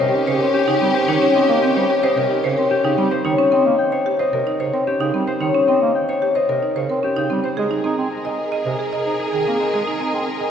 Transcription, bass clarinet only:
0.01 C3
0.28 C#3
0.41 C4
0.68 C#3
0.81 G3
1.08 D#3
1.35 C4
1.49 A#3
1.76 G3
2.16 C3
2.44 C#3
2.58 C4
2.84 C#3
2.97 G3
3.25 D#3
3.52 C4
3.66 A#3
4.33 C3
4.60 C#3
4.73 C4
5.00 C#3
5.14 G3
5.41 D#3
5.68 C4
5.82 A#3
6.49 C3
6.76 C#3
6.90 C4
7.17 C#3
7.31 G3
7.58 G#3
7.85 D#4
7.98 C4
8.66 C3
9.06 D#4
9.33 D#3
9.47 A#3
9.74 G#3
10.00 D#4
10.14 C4

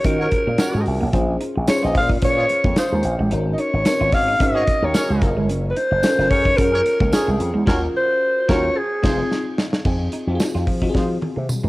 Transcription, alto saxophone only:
0.06 A#4
1.69 C#5
1.84 D#5
1.97 F5
2.25 C#5
2.78 C5
3.53 D#5
3.59 C#5
4.14 F5
4.42 D#5
4.85 C#5
5.70 B4
5.77 C5
6.30 C#5
6.57 A#4
7.13 G#4
7.97 C5
8.51 C#5
8.77 G#4

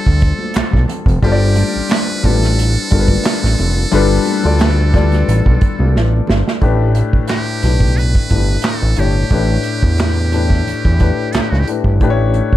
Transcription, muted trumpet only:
Already playing: A4
1.24 G4
1.92 B4
2.26 A4
7.30 G4
7.97 B4
8.65 A4
8.99 G4
11.32 A4
11.41 G4
11.50 F#4
11.60 G4

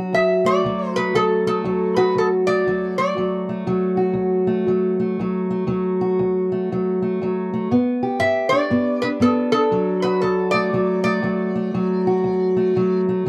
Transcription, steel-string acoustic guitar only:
Already playing: F#3 F#4
0.13 D2
0.45 A3
0.64 D2 F#3
0.97 A3
1.14 D2 F#3
1.47 A3
1.64 D2 F#3
1.97 F#4
2.15 D2
2.48 A3
2.67 D2 F#3
2.98 A3
3.17 D2 F#3
3.49 A3
3.67 D2 F#3
3.97 F#4
4.13 D2
4.47 A3
4.67 D2 F#3
5.00 A3
5.19 D2 F#3
5.50 A3
5.67 D2 F#3
6.01 F#4
6.19 D2
6.52 A3
6.72 D2 F#3
7.02 A3
7.22 D2 F#3
7.54 A3
7.71 G2 B3
8.03 G4
8.19 G2
8.52 D4
8.70 G2 B3
9.03 D4
9.20 G2 B3
9.52 D4
9.72 D2 F#3
10.04 F#4
10.22 D2
10.54 A3
10.73 D2 F#3
11.04 A3
11.22 D2 F#3
11.55 A3
11.74 D2 F#3
12.07 F#4
12.24 D2
12.57 A3
12.76 D2 F#3
13.09 A3

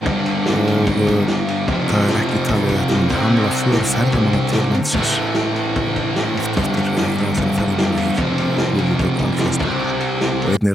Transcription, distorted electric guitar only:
0.05 G2 D3
0.09 G3
1.68 F2 C3
1.73 F3
3.11 C3 G3
3.16 C4
4.94 A2 E3
4.98 A3
6.56 G2 D3 G3
8.18 F2 C3
8.23 F3
9.60 C3 G3
9.65 C4

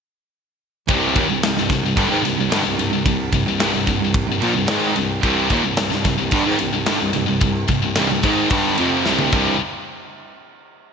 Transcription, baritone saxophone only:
0.88 C2
1.16 D#2
1.28 C2
1.44 C2
1.57 C2
1.70 C2
1.85 C2
1.97 G2
2.11 G#2
2.25 C2
2.38 C2
2.52 G2
2.66 C2
2.80 C2
2.94 C2
3.06 C2
3.32 C2
3.45 C2
3.59 C2
3.73 C2
3.87 C2
4.00 C2
4.28 C2
4.41 A#2
4.55 C2
4.69 G#2
4.96 C2
5.23 C2
5.50 D#2
5.64 C2
5.79 C2
5.91 C2
6.05 C2
6.18 C2
6.33 G2
6.46 G#2
6.59 C2
6.73 C2
6.88 G2
7.00 C2
7.14 C2
7.27 C2
7.42 C2
7.83 C2
7.96 C2
8.09 C2
8.23 G#2
8.51 G2
8.79 F2
9.05 C2
9.33 C2

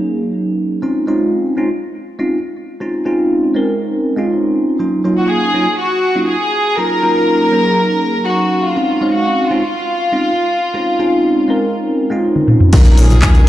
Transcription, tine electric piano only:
Already playing: F#3 A#3 C#4 D#4 G#4
0.82 G#3 C4 C#4 D#4 F4
1.07 G#3 C4 C#4 D#4 F4
1.57 G#3 C4 C#4 D#4 F4
2.19 G#3 C4 C#4 D#4 F4
2.80 G#3 C4 C#4 D#4 F4
3.05 G#3 C4 C#4 D#4 F4
3.54 G#3 C4 C#4 D#4 A#4
4.17 G#3 C4 C#4 D#4 F4
4.79 F#3 A#3 C#4 D#4 F4
5.04 F#3 A#3 C#4 D#4 F4
5.54 F#3 A#3 C#4 D#4 F4
6.15 F#3 A#3 C#4 D#4 F4
6.77 F#3 A#3 C#4 D#4 F4
7.02 F#3 A#3 C#4 D#4 F4
7.51 F#3 A#3 C#4 D#4 G#4
8.76 G#3 C4 C#4 D#4 F4
9.01 G#3 C4 C#4 D#4 F5
9.50 G#3 C4 C#4 D#4 F4
10.12 G#3 C4 C#4 D#4 F4
10.74 G#3 C4 C#4 D#4 F4
10.99 G#3 C4 C#4 D#4 F4
11.48 G#3 C4 C#4 D#4 A#4
12.10 G#3 C4 C#4 D#4 F4
12.72 F#3 C#4 D#4 F4 A#4
12.97 F#3 C#4 D#4 F4 A#4

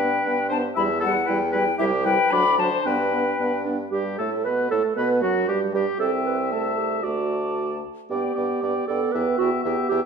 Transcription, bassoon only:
Already playing: G2
0.26 G2
0.77 E2
1.29 E2
1.80 C2
2.32 D2
2.86 G2
3.40 G2
3.93 G2
4.20 A2
4.46 B2
4.72 A2
4.97 B2
5.23 F#2
5.49 G2
5.75 G2
6.00 C2
7.05 D2
8.10 G2
8.37 G2
8.63 G2
8.90 G2
9.15 E2
9.40 E2
9.65 E2
9.91 E2

